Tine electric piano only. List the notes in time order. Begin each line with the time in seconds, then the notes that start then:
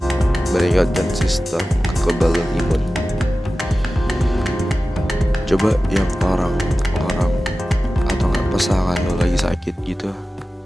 Already playing: G#3 D#4 F4 G4 C5
0.21 G#3 D#4 F4 G4 C5
1.96 G#3 D#4 F4 G4 C5
2.21 G#3 D#4 F4 G4 C5
3.59 G#3 D#4 F4 G4 C5
3.96 G#3 D#4 F4 G4 C5
4.21 G#3 D#4 F4 G4 C5
5.60 G#3 D#4 F4 G4 C5
5.96 G#3 D#4 F4 G4 C5
6.21 G#3 D#4 F4 G4 C5
7.59 G#3 D#4 F4 G4 C5
7.96 G#3 D#4 F4 G4 C5
8.21 G#3 D#4 F4 G4 C5